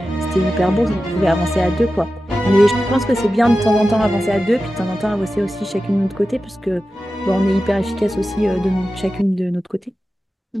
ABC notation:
X:1
M:4/4
L:1/16
Q:1/4=104
K:Bbphr
V:1 name="Violin section"
e6 d f e6 z2 | c'6 b2 a4 f4 | e4 =d8 z4 | c'6 b2 a4 ^f4 |]
V:2 name="Viola section"
E6 D F E6 z2 | c6 B2 A4 F4 | E4 =D8 z4 | c6 B2 A4 ^F4 |]
V:3 name="Violin section"
E6 D F E6 z2 | [CF] A, [A,C] [CF] A, [A,C] [CF] z [CF] A, [A,C] [CF] A, [A,C] [CF] z | [B,F] B, [B,=D] [B,F] F6 E2 D4 | [EG] [B,E] [EG] [B,E] [EG] [B,E] [EG] [B,E] ^D [=B,^F] D [B,F] D [B,F] D [B,F] |]
V:4 name="Cello section" clef=bass
E,6 D, F, E,6 z2 | C6 B,2 A,4 F,4 | E,4 =D,8 z4 | C6 B,2 A,4 ^F,4 |]
V:5 name="Double bass section" clef=bass
E,,6 D,, F,, E,,6 z2 | A,,, A,,, A,,, A,,, A,,, A,,, A,,, z A,,, A,,, A,,, A,,, A,,, A,,, A,,, z | B,,, B,,, B,,, B,,, B,,, B,,, B,,, z B,,, B,,, B,,, B,,, B,,, B,,, B,,, z | E,,8 =B,,,8 |]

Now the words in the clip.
c'était hyper bon, on pouvait avancer à deux, quoi. Mais je pense que c'est bien de temps en temps avancer à deux, puis de temps en temps avancer aussi chacune de notre côté, parce que bon, on est hyper efficace aussi euh, de chacune de notre côté.